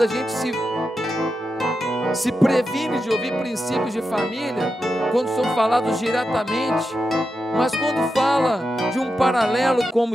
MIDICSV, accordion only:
0, 0, Header, 1, 2, 480
1, 0, Start_track
1, 0, Tempo, 425834
1, 116, Time_signature, 4, 2, 24, 8
1, 5876, Tempo, 419287
1, 11250, End_track
2, 0, Start_track
2, 0, Title_t, "Accordion"
2, 0, Program_c, 0, 21
2, 119, Note_on_c, 0, 45, 78
2, 364, Note_on_c, 0, 52, 68
2, 371, Note_on_c, 0, 57, 59
2, 374, Note_on_c, 0, 60, 76
2, 477, Note_off_c, 0, 45, 0
2, 481, Note_off_c, 0, 52, 0
2, 485, Note_off_c, 0, 57, 0
2, 487, Note_off_c, 0, 60, 0
2, 604, Note_on_c, 0, 45, 66
2, 829, Note_on_c, 0, 52, 71
2, 844, Note_on_c, 0, 57, 65
2, 851, Note_on_c, 0, 59, 70
2, 955, Note_off_c, 0, 52, 0
2, 960, Note_off_c, 0, 45, 0
2, 963, Note_off_c, 0, 57, 0
2, 966, Note_off_c, 0, 59, 0
2, 1088, Note_on_c, 0, 45, 64
2, 1307, Note_on_c, 0, 52, 56
2, 1320, Note_on_c, 0, 57, 56
2, 1326, Note_on_c, 0, 60, 70
2, 1435, Note_off_c, 0, 52, 0
2, 1441, Note_off_c, 0, 57, 0
2, 1443, Note_off_c, 0, 45, 0
2, 1444, Note_off_c, 0, 60, 0
2, 1562, Note_on_c, 0, 45, 61
2, 1803, Note_on_c, 0, 52, 73
2, 1813, Note_on_c, 0, 57, 66
2, 1819, Note_on_c, 0, 59, 82
2, 1920, Note_off_c, 0, 45, 0
2, 1923, Note_off_c, 0, 52, 0
2, 1928, Note_off_c, 0, 57, 0
2, 1931, Note_off_c, 0, 59, 0
2, 2043, Note_on_c, 0, 47, 78
2, 2271, Note_on_c, 0, 51, 69
2, 2278, Note_on_c, 0, 54, 64
2, 2289, Note_on_c, 0, 59, 80
2, 2397, Note_off_c, 0, 51, 0
2, 2401, Note_off_c, 0, 47, 0
2, 2401, Note_off_c, 0, 54, 0
2, 2407, Note_off_c, 0, 59, 0
2, 2529, Note_on_c, 0, 42, 64
2, 2759, Note_on_c, 0, 51, 88
2, 2766, Note_on_c, 0, 54, 76
2, 2776, Note_on_c, 0, 57, 93
2, 2882, Note_off_c, 0, 51, 0
2, 2884, Note_off_c, 0, 42, 0
2, 2885, Note_off_c, 0, 54, 0
2, 2890, Note_off_c, 0, 57, 0
2, 3005, Note_on_c, 0, 47, 66
2, 3236, Note_on_c, 0, 51, 63
2, 3241, Note_on_c, 0, 54, 53
2, 3249, Note_on_c, 0, 59, 71
2, 3360, Note_off_c, 0, 51, 0
2, 3362, Note_off_c, 0, 47, 0
2, 3363, Note_off_c, 0, 54, 0
2, 3366, Note_off_c, 0, 59, 0
2, 3491, Note_on_c, 0, 42, 59
2, 3720, Note_on_c, 0, 51, 69
2, 3725, Note_on_c, 0, 54, 71
2, 3738, Note_on_c, 0, 59, 74
2, 3842, Note_off_c, 0, 51, 0
2, 3844, Note_off_c, 0, 42, 0
2, 3844, Note_off_c, 0, 54, 0
2, 3850, Note_off_c, 0, 59, 0
2, 3974, Note_on_c, 0, 47, 74
2, 4192, Note_on_c, 0, 51, 88
2, 4203, Note_on_c, 0, 54, 78
2, 4209, Note_on_c, 0, 57, 91
2, 4317, Note_off_c, 0, 51, 0
2, 4322, Note_off_c, 0, 54, 0
2, 4325, Note_off_c, 0, 47, 0
2, 4325, Note_off_c, 0, 57, 0
2, 4438, Note_on_c, 0, 42, 74
2, 4665, Note_on_c, 0, 51, 73
2, 4677, Note_on_c, 0, 54, 61
2, 4682, Note_on_c, 0, 59, 67
2, 4792, Note_off_c, 0, 51, 0
2, 4795, Note_off_c, 0, 42, 0
2, 4798, Note_off_c, 0, 54, 0
2, 4801, Note_off_c, 0, 59, 0
2, 4914, Note_on_c, 0, 47, 72
2, 5144, Note_on_c, 0, 51, 71
2, 5149, Note_on_c, 0, 54, 62
2, 5157, Note_on_c, 0, 59, 65
2, 5271, Note_off_c, 0, 47, 0
2, 5271, Note_off_c, 0, 51, 0
2, 5273, Note_off_c, 0, 54, 0
2, 5277, Note_off_c, 0, 59, 0
2, 5393, Note_on_c, 0, 42, 76
2, 5621, Note_on_c, 0, 51, 64
2, 5629, Note_on_c, 0, 54, 60
2, 5641, Note_on_c, 0, 57, 78
2, 5747, Note_off_c, 0, 51, 0
2, 5749, Note_off_c, 0, 42, 0
2, 5751, Note_off_c, 0, 54, 0
2, 5757, Note_off_c, 0, 57, 0
2, 5870, Note_on_c, 0, 45, 74
2, 6108, Note_on_c, 0, 52, 72
2, 6116, Note_on_c, 0, 57, 61
2, 6123, Note_on_c, 0, 60, 67
2, 6231, Note_off_c, 0, 45, 0
2, 6232, Note_off_c, 0, 52, 0
2, 6236, Note_off_c, 0, 57, 0
2, 6240, Note_off_c, 0, 60, 0
2, 6355, Note_on_c, 0, 45, 69
2, 6588, Note_on_c, 0, 52, 78
2, 6601, Note_on_c, 0, 57, 63
2, 6609, Note_on_c, 0, 60, 78
2, 6714, Note_off_c, 0, 52, 0
2, 6715, Note_off_c, 0, 45, 0
2, 6720, Note_off_c, 0, 57, 0
2, 6724, Note_off_c, 0, 60, 0
2, 6852, Note_on_c, 0, 45, 73
2, 7080, Note_on_c, 0, 52, 69
2, 7094, Note_on_c, 0, 57, 57
2, 7098, Note_on_c, 0, 60, 69
2, 7201, Note_off_c, 0, 52, 0
2, 7205, Note_off_c, 0, 45, 0
2, 7208, Note_off_c, 0, 57, 0
2, 7210, Note_off_c, 0, 60, 0
2, 7337, Note_on_c, 0, 45, 74
2, 7561, Note_on_c, 0, 52, 78
2, 7566, Note_on_c, 0, 57, 75
2, 7572, Note_on_c, 0, 63, 85
2, 7682, Note_off_c, 0, 52, 0
2, 7684, Note_off_c, 0, 57, 0
2, 7688, Note_off_c, 0, 45, 0
2, 7688, Note_off_c, 0, 63, 0
2, 7808, Note_on_c, 0, 45, 86
2, 8041, Note_on_c, 0, 52, 71
2, 8052, Note_on_c, 0, 57, 58
2, 8064, Note_on_c, 0, 60, 77
2, 8162, Note_off_c, 0, 52, 0
2, 8163, Note_off_c, 0, 45, 0
2, 8168, Note_off_c, 0, 57, 0
2, 8174, Note_off_c, 0, 60, 0
2, 8291, Note_on_c, 0, 45, 74
2, 8521, Note_on_c, 0, 52, 71
2, 8528, Note_on_c, 0, 57, 60
2, 8543, Note_on_c, 0, 59, 81
2, 8642, Note_off_c, 0, 52, 0
2, 8645, Note_off_c, 0, 45, 0
2, 8646, Note_off_c, 0, 57, 0
2, 8653, Note_off_c, 0, 59, 0
2, 8779, Note_on_c, 0, 45, 73
2, 9008, Note_on_c, 0, 52, 70
2, 9017, Note_on_c, 0, 57, 53
2, 9025, Note_on_c, 0, 59, 79
2, 9126, Note_off_c, 0, 52, 0
2, 9129, Note_off_c, 0, 45, 0
2, 9130, Note_off_c, 0, 57, 0
2, 9134, Note_off_c, 0, 59, 0
2, 9262, Note_on_c, 0, 45, 75
2, 9487, Note_on_c, 0, 52, 73
2, 9494, Note_on_c, 0, 57, 61
2, 9502, Note_on_c, 0, 60, 81
2, 9604, Note_off_c, 0, 52, 0
2, 9608, Note_off_c, 0, 57, 0
2, 9609, Note_off_c, 0, 45, 0
2, 9612, Note_off_c, 0, 60, 0
2, 9729, Note_on_c, 0, 47, 83
2, 9958, Note_on_c, 0, 54, 72
2, 9970, Note_on_c, 0, 59, 60
2, 9980, Note_on_c, 0, 63, 81
2, 10078, Note_off_c, 0, 54, 0
2, 10081, Note_off_c, 0, 47, 0
2, 10085, Note_off_c, 0, 59, 0
2, 10090, Note_off_c, 0, 63, 0
2, 10205, Note_on_c, 0, 42, 70
2, 10430, Note_on_c, 0, 54, 78
2, 10446, Note_on_c, 0, 59, 67
2, 10455, Note_on_c, 0, 66, 80
2, 10553, Note_off_c, 0, 54, 0
2, 10558, Note_off_c, 0, 42, 0
2, 10561, Note_off_c, 0, 59, 0
2, 10566, Note_off_c, 0, 66, 0
2, 10670, Note_on_c, 0, 47, 75
2, 10901, Note_on_c, 0, 54, 74
2, 10911, Note_on_c, 0, 59, 72
2, 10925, Note_on_c, 0, 63, 76
2, 11027, Note_off_c, 0, 47, 0
2, 11027, Note_off_c, 0, 54, 0
2, 11032, Note_off_c, 0, 59, 0
2, 11039, Note_off_c, 0, 63, 0
2, 11154, Note_on_c, 0, 42, 68
2, 11250, Note_off_c, 0, 42, 0
2, 11250, End_track
0, 0, End_of_file